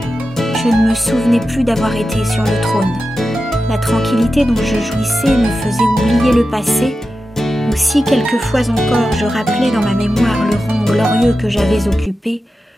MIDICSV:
0, 0, Header, 1, 4, 480
1, 0, Start_track
1, 0, Key_signature, 3, "major"
1, 0, Tempo, 349854
1, 995, Time_signature, 4, 2, 24, 8
1, 16542, End_track
2, 0, Start_track
2, 0, Title_t, "Mandolin"
2, 0, Program_c, 0, 25
2, 29, Note_on_c, 0, 69, 85
2, 266, Note_off_c, 0, 69, 0
2, 272, Note_on_c, 0, 73, 95
2, 505, Note_off_c, 0, 73, 0
2, 508, Note_on_c, 0, 76, 88
2, 747, Note_off_c, 0, 76, 0
2, 753, Note_on_c, 0, 81, 124
2, 985, Note_off_c, 0, 81, 0
2, 994, Note_on_c, 0, 80, 90
2, 1229, Note_off_c, 0, 80, 0
2, 1235, Note_on_c, 0, 76, 99
2, 1378, Note_off_c, 0, 76, 0
2, 2905, Note_on_c, 0, 76, 93
2, 3142, Note_off_c, 0, 76, 0
2, 3147, Note_on_c, 0, 78, 96
2, 3382, Note_off_c, 0, 78, 0
2, 3389, Note_on_c, 0, 80, 91
2, 3626, Note_off_c, 0, 80, 0
2, 3633, Note_on_c, 0, 83, 114
2, 3864, Note_off_c, 0, 83, 0
2, 3869, Note_on_c, 0, 81, 91
2, 4107, Note_off_c, 0, 81, 0
2, 4112, Note_on_c, 0, 80, 106
2, 4342, Note_off_c, 0, 80, 0
2, 4347, Note_on_c, 0, 78, 86
2, 4586, Note_off_c, 0, 78, 0
2, 4591, Note_on_c, 0, 77, 88
2, 4823, Note_off_c, 0, 77, 0
2, 4829, Note_on_c, 0, 76, 91
2, 5737, Note_off_c, 0, 76, 0
2, 6030, Note_on_c, 0, 71, 90
2, 6264, Note_off_c, 0, 71, 0
2, 6270, Note_on_c, 0, 73, 78
2, 6503, Note_off_c, 0, 73, 0
2, 6508, Note_on_c, 0, 75, 102
2, 6743, Note_off_c, 0, 75, 0
2, 6751, Note_on_c, 0, 76, 101
2, 6986, Note_off_c, 0, 76, 0
2, 6991, Note_on_c, 0, 77, 95
2, 7223, Note_off_c, 0, 77, 0
2, 7228, Note_on_c, 0, 78, 96
2, 7463, Note_off_c, 0, 78, 0
2, 7469, Note_on_c, 0, 80, 89
2, 7703, Note_off_c, 0, 80, 0
2, 7708, Note_on_c, 0, 81, 85
2, 7939, Note_off_c, 0, 81, 0
2, 7945, Note_on_c, 0, 83, 127
2, 8181, Note_off_c, 0, 83, 0
2, 8186, Note_on_c, 0, 81, 103
2, 8343, Note_off_c, 0, 81, 0
2, 8348, Note_on_c, 0, 80, 83
2, 8500, Note_off_c, 0, 80, 0
2, 8506, Note_on_c, 0, 86, 94
2, 9656, Note_off_c, 0, 86, 0
2, 10836, Note_on_c, 0, 80, 90
2, 11065, Note_off_c, 0, 80, 0
2, 11070, Note_on_c, 0, 81, 99
2, 11307, Note_off_c, 0, 81, 0
2, 11319, Note_on_c, 0, 82, 113
2, 11549, Note_off_c, 0, 82, 0
2, 11558, Note_on_c, 0, 81, 105
2, 11791, Note_off_c, 0, 81, 0
2, 11794, Note_on_c, 0, 74, 74
2, 12026, Note_off_c, 0, 74, 0
2, 12032, Note_on_c, 0, 78, 97
2, 12264, Note_off_c, 0, 78, 0
2, 12269, Note_on_c, 0, 81, 124
2, 12503, Note_off_c, 0, 81, 0
2, 12511, Note_on_c, 0, 80, 96
2, 12745, Note_off_c, 0, 80, 0
2, 12751, Note_on_c, 0, 76, 105
2, 12984, Note_off_c, 0, 76, 0
2, 12993, Note_on_c, 0, 78, 108
2, 13229, Note_off_c, 0, 78, 0
2, 13235, Note_on_c, 0, 74, 102
2, 13466, Note_off_c, 0, 74, 0
2, 13471, Note_on_c, 0, 76, 112
2, 13708, Note_off_c, 0, 76, 0
2, 13722, Note_on_c, 0, 74, 94
2, 13947, Note_off_c, 0, 74, 0
2, 13953, Note_on_c, 0, 73, 86
2, 14187, Note_off_c, 0, 73, 0
2, 14192, Note_on_c, 0, 72, 96
2, 14425, Note_off_c, 0, 72, 0
2, 14431, Note_on_c, 0, 73, 88
2, 14666, Note_off_c, 0, 73, 0
2, 14672, Note_on_c, 0, 74, 108
2, 14905, Note_off_c, 0, 74, 0
2, 14918, Note_on_c, 0, 76, 86
2, 15149, Note_off_c, 0, 76, 0
2, 15155, Note_on_c, 0, 78, 127
2, 15387, Note_off_c, 0, 78, 0
2, 15396, Note_on_c, 0, 76, 92
2, 15542, Note_off_c, 0, 76, 0
2, 16542, End_track
3, 0, Start_track
3, 0, Title_t, "Steel-string acoustic guitar"
3, 0, Program_c, 1, 25
3, 27, Note_on_c, 1, 40, 84
3, 498, Note_on_c, 1, 52, 102
3, 507, Note_on_c, 1, 57, 107
3, 521, Note_on_c, 1, 61, 104
3, 526, Note_on_c, 1, 64, 115
3, 719, Note_off_c, 1, 64, 0
3, 735, Note_on_c, 1, 64, 68
3, 739, Note_off_c, 1, 52, 0
3, 743, Note_off_c, 1, 57, 0
3, 747, Note_off_c, 1, 61, 0
3, 764, Note_on_c, 1, 61, 54
3, 943, Note_off_c, 1, 40, 0
3, 974, Note_off_c, 1, 64, 0
3, 977, Note_on_c, 1, 45, 88
3, 988, Note_off_c, 1, 61, 0
3, 1451, Note_on_c, 1, 52, 97
3, 1465, Note_on_c, 1, 57, 95
3, 1472, Note_on_c, 1, 61, 111
3, 1483, Note_on_c, 1, 64, 110
3, 1898, Note_off_c, 1, 45, 0
3, 1919, Note_off_c, 1, 52, 0
3, 1926, Note_off_c, 1, 57, 0
3, 1929, Note_off_c, 1, 61, 0
3, 1935, Note_off_c, 1, 64, 0
3, 1948, Note_on_c, 1, 40, 81
3, 2412, Note_on_c, 1, 52, 95
3, 2423, Note_on_c, 1, 57, 102
3, 2433, Note_on_c, 1, 61, 103
3, 2438, Note_on_c, 1, 64, 102
3, 2863, Note_off_c, 1, 40, 0
3, 2879, Note_off_c, 1, 52, 0
3, 2885, Note_off_c, 1, 57, 0
3, 2890, Note_off_c, 1, 61, 0
3, 2892, Note_off_c, 1, 64, 0
3, 2905, Note_on_c, 1, 45, 97
3, 3367, Note_on_c, 1, 52, 100
3, 3381, Note_on_c, 1, 57, 107
3, 3391, Note_on_c, 1, 61, 108
3, 3396, Note_on_c, 1, 64, 110
3, 3822, Note_off_c, 1, 45, 0
3, 3837, Note_off_c, 1, 52, 0
3, 3844, Note_off_c, 1, 57, 0
3, 3848, Note_off_c, 1, 61, 0
3, 3851, Note_off_c, 1, 64, 0
3, 3868, Note_on_c, 1, 40, 77
3, 4342, Note_on_c, 1, 52, 101
3, 4353, Note_on_c, 1, 57, 97
3, 4359, Note_on_c, 1, 61, 92
3, 4372, Note_on_c, 1, 64, 100
3, 4567, Note_off_c, 1, 64, 0
3, 4581, Note_off_c, 1, 52, 0
3, 4584, Note_on_c, 1, 64, 58
3, 4586, Note_off_c, 1, 57, 0
3, 4589, Note_off_c, 1, 61, 0
3, 4614, Note_on_c, 1, 61, 52
3, 4784, Note_off_c, 1, 40, 0
3, 4818, Note_off_c, 1, 64, 0
3, 4833, Note_off_c, 1, 61, 0
3, 4833, Note_on_c, 1, 45, 93
3, 5305, Note_on_c, 1, 52, 104
3, 5320, Note_on_c, 1, 57, 99
3, 5323, Note_on_c, 1, 61, 110
3, 5338, Note_on_c, 1, 64, 110
3, 5746, Note_off_c, 1, 45, 0
3, 5766, Note_off_c, 1, 52, 0
3, 5773, Note_off_c, 1, 57, 0
3, 5775, Note_off_c, 1, 61, 0
3, 5782, Note_off_c, 1, 64, 0
3, 5789, Note_on_c, 1, 40, 82
3, 6256, Note_on_c, 1, 52, 98
3, 6269, Note_on_c, 1, 57, 95
3, 6278, Note_on_c, 1, 61, 95
3, 6288, Note_on_c, 1, 64, 106
3, 6493, Note_off_c, 1, 64, 0
3, 6498, Note_off_c, 1, 52, 0
3, 6505, Note_off_c, 1, 57, 0
3, 6509, Note_off_c, 1, 61, 0
3, 6509, Note_on_c, 1, 64, 60
3, 6539, Note_on_c, 1, 61, 58
3, 6704, Note_off_c, 1, 40, 0
3, 6741, Note_off_c, 1, 64, 0
3, 6741, Note_on_c, 1, 45, 99
3, 6756, Note_off_c, 1, 61, 0
3, 7214, Note_on_c, 1, 52, 105
3, 7226, Note_on_c, 1, 57, 99
3, 7234, Note_on_c, 1, 61, 102
3, 7240, Note_on_c, 1, 64, 92
3, 7448, Note_off_c, 1, 64, 0
3, 7457, Note_off_c, 1, 52, 0
3, 7463, Note_off_c, 1, 57, 0
3, 7465, Note_on_c, 1, 64, 63
3, 7467, Note_off_c, 1, 61, 0
3, 7493, Note_on_c, 1, 61, 43
3, 7660, Note_off_c, 1, 45, 0
3, 7699, Note_off_c, 1, 64, 0
3, 7712, Note_on_c, 1, 40, 84
3, 7713, Note_off_c, 1, 61, 0
3, 8186, Note_on_c, 1, 52, 110
3, 8197, Note_on_c, 1, 57, 94
3, 8206, Note_on_c, 1, 61, 104
3, 8218, Note_on_c, 1, 64, 104
3, 8625, Note_off_c, 1, 40, 0
3, 8646, Note_off_c, 1, 52, 0
3, 8652, Note_off_c, 1, 57, 0
3, 8656, Note_off_c, 1, 61, 0
3, 8662, Note_off_c, 1, 64, 0
3, 8675, Note_on_c, 1, 50, 96
3, 9124, Note_off_c, 1, 50, 0
3, 9141, Note_on_c, 1, 50, 96
3, 9148, Note_on_c, 1, 57, 102
3, 9162, Note_on_c, 1, 62, 99
3, 9166, Note_on_c, 1, 66, 109
3, 9378, Note_off_c, 1, 66, 0
3, 9380, Note_off_c, 1, 50, 0
3, 9384, Note_off_c, 1, 57, 0
3, 9391, Note_off_c, 1, 62, 0
3, 9395, Note_on_c, 1, 66, 58
3, 9420, Note_on_c, 1, 62, 50
3, 9624, Note_off_c, 1, 66, 0
3, 9631, Note_on_c, 1, 45, 72
3, 9636, Note_off_c, 1, 62, 0
3, 10099, Note_on_c, 1, 50, 104
3, 10112, Note_on_c, 1, 57, 100
3, 10123, Note_on_c, 1, 62, 117
3, 10132, Note_on_c, 1, 66, 103
3, 10545, Note_off_c, 1, 45, 0
3, 10563, Note_off_c, 1, 50, 0
3, 10569, Note_off_c, 1, 57, 0
3, 10575, Note_off_c, 1, 62, 0
3, 10579, Note_off_c, 1, 66, 0
3, 10589, Note_on_c, 1, 50, 90
3, 11038, Note_off_c, 1, 50, 0
3, 11054, Note_on_c, 1, 50, 91
3, 11067, Note_on_c, 1, 57, 96
3, 11073, Note_on_c, 1, 62, 100
3, 11082, Note_on_c, 1, 66, 103
3, 11287, Note_off_c, 1, 66, 0
3, 11297, Note_off_c, 1, 50, 0
3, 11303, Note_off_c, 1, 57, 0
3, 11304, Note_on_c, 1, 66, 69
3, 11307, Note_off_c, 1, 62, 0
3, 11332, Note_on_c, 1, 62, 49
3, 11538, Note_off_c, 1, 66, 0
3, 11553, Note_off_c, 1, 62, 0
3, 11555, Note_on_c, 1, 45, 82
3, 12025, Note_on_c, 1, 50, 105
3, 12033, Note_on_c, 1, 57, 98
3, 12043, Note_on_c, 1, 62, 104
3, 12050, Note_on_c, 1, 66, 103
3, 12467, Note_off_c, 1, 45, 0
3, 12486, Note_off_c, 1, 50, 0
3, 12490, Note_off_c, 1, 57, 0
3, 12495, Note_off_c, 1, 62, 0
3, 12498, Note_off_c, 1, 66, 0
3, 12513, Note_on_c, 1, 40, 101
3, 12987, Note_on_c, 1, 52, 93
3, 12998, Note_on_c, 1, 56, 96
3, 13005, Note_on_c, 1, 59, 105
3, 13014, Note_on_c, 1, 64, 118
3, 13426, Note_off_c, 1, 40, 0
3, 13447, Note_off_c, 1, 52, 0
3, 13453, Note_off_c, 1, 56, 0
3, 13456, Note_off_c, 1, 59, 0
3, 13461, Note_off_c, 1, 64, 0
3, 13482, Note_on_c, 1, 47, 80
3, 13942, Note_on_c, 1, 52, 108
3, 13954, Note_on_c, 1, 56, 107
3, 13966, Note_on_c, 1, 59, 105
3, 13971, Note_on_c, 1, 64, 114
3, 14168, Note_off_c, 1, 64, 0
3, 14182, Note_off_c, 1, 52, 0
3, 14185, Note_on_c, 1, 64, 67
3, 14187, Note_off_c, 1, 56, 0
3, 14193, Note_off_c, 1, 59, 0
3, 14214, Note_on_c, 1, 59, 48
3, 14391, Note_off_c, 1, 47, 0
3, 14419, Note_off_c, 1, 64, 0
3, 14428, Note_on_c, 1, 45, 105
3, 14434, Note_off_c, 1, 59, 0
3, 14907, Note_on_c, 1, 52, 105
3, 14917, Note_on_c, 1, 57, 93
3, 14928, Note_on_c, 1, 61, 97
3, 14934, Note_on_c, 1, 64, 121
3, 15131, Note_off_c, 1, 64, 0
3, 15145, Note_off_c, 1, 52, 0
3, 15147, Note_on_c, 1, 64, 63
3, 15150, Note_off_c, 1, 57, 0
3, 15155, Note_off_c, 1, 61, 0
3, 15181, Note_on_c, 1, 61, 52
3, 15345, Note_off_c, 1, 45, 0
3, 15381, Note_off_c, 1, 64, 0
3, 15390, Note_on_c, 1, 40, 75
3, 15398, Note_off_c, 1, 61, 0
3, 15874, Note_on_c, 1, 52, 103
3, 15891, Note_on_c, 1, 57, 110
3, 15896, Note_on_c, 1, 61, 106
3, 15905, Note_on_c, 1, 64, 103
3, 16097, Note_off_c, 1, 64, 0
3, 16108, Note_off_c, 1, 52, 0
3, 16114, Note_on_c, 1, 64, 64
3, 16117, Note_off_c, 1, 57, 0
3, 16120, Note_off_c, 1, 61, 0
3, 16144, Note_on_c, 1, 61, 60
3, 16307, Note_off_c, 1, 40, 0
3, 16345, Note_off_c, 1, 64, 0
3, 16356, Note_on_c, 1, 50, 96
3, 16360, Note_off_c, 1, 61, 0
3, 16542, Note_off_c, 1, 50, 0
3, 16542, End_track
4, 0, Start_track
4, 0, Title_t, "Upright bass"
4, 0, Program_c, 2, 32
4, 33, Note_on_c, 2, 28, 80
4, 745, Note_off_c, 2, 28, 0
4, 994, Note_on_c, 2, 33, 93
4, 1706, Note_off_c, 2, 33, 0
4, 1949, Note_on_c, 2, 28, 74
4, 2663, Note_off_c, 2, 28, 0
4, 2905, Note_on_c, 2, 33, 89
4, 3620, Note_off_c, 2, 33, 0
4, 3875, Note_on_c, 2, 28, 78
4, 4586, Note_off_c, 2, 28, 0
4, 4831, Note_on_c, 2, 33, 94
4, 5544, Note_off_c, 2, 33, 0
4, 5800, Note_on_c, 2, 28, 78
4, 6510, Note_off_c, 2, 28, 0
4, 6760, Note_on_c, 2, 33, 106
4, 7114, Note_off_c, 2, 33, 0
4, 7243, Note_on_c, 2, 33, 81
4, 7647, Note_off_c, 2, 33, 0
4, 7715, Note_on_c, 2, 35, 87
4, 8123, Note_off_c, 2, 35, 0
4, 8187, Note_on_c, 2, 37, 84
4, 8598, Note_off_c, 2, 37, 0
4, 8670, Note_on_c, 2, 38, 97
4, 9384, Note_off_c, 2, 38, 0
4, 9635, Note_on_c, 2, 33, 79
4, 10347, Note_off_c, 2, 33, 0
4, 10591, Note_on_c, 2, 38, 98
4, 11304, Note_off_c, 2, 38, 0
4, 11554, Note_on_c, 2, 33, 83
4, 12266, Note_off_c, 2, 33, 0
4, 12514, Note_on_c, 2, 40, 101
4, 13226, Note_off_c, 2, 40, 0
4, 13471, Note_on_c, 2, 35, 88
4, 14185, Note_off_c, 2, 35, 0
4, 14429, Note_on_c, 2, 33, 100
4, 15144, Note_off_c, 2, 33, 0
4, 15401, Note_on_c, 2, 35, 84
4, 15808, Note_off_c, 2, 35, 0
4, 15875, Note_on_c, 2, 37, 89
4, 16285, Note_off_c, 2, 37, 0
4, 16351, Note_on_c, 2, 38, 100
4, 16542, Note_off_c, 2, 38, 0
4, 16542, End_track
0, 0, End_of_file